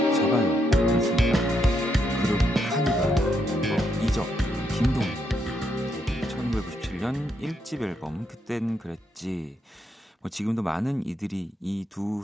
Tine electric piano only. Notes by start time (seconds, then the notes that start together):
Already playing: A#3 C#4 D#4 G4 C#5
0.71 A#3 F4 G#4 C#5
2.71 G#4 F5
2.86 G4 D#5
3.02 F4 C#5
3.16 G#3 D#4 G4 B4
3.25 C5
5.30 A#3 E4 G4 C5
7.45 G4 E5
7.60 E4 C5
7.91 A#4
8.05 G#3 D#4 F4 C5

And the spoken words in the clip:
잡아요 였습니다. 그룹 카니발 네, 멤버 이적, 김동률 데뷔 1997년 1집 앨범 그땐 그랬지 뭐 지금도 많은 이들이 이두